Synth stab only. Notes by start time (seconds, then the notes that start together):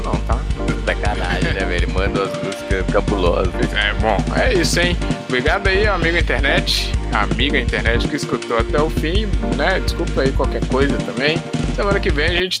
0.59 G3 A#3 D4 F4
1.60 G3 A#3 D4 F4
2.06 G3 A#3 D4 F4
3.08 G3 A#3 D4 F4
3.54 G3 A#3 D4 F4
4.55 G3 A#3 D4 F4
5.01 G3 A#3 D4 F4
5.75 G3 A#3 D4 F4
6.48 G3 A#3 D4 F4
7.49 G3 A#3 D4 F4
7.95 G3 A#3 D4 F4
9.43 G3 A#3 D4 F4
10.44 G3 A#3 D4 F4
10.90 G3 A#3 D4 F4
11.91 G3 A#3 D4 F4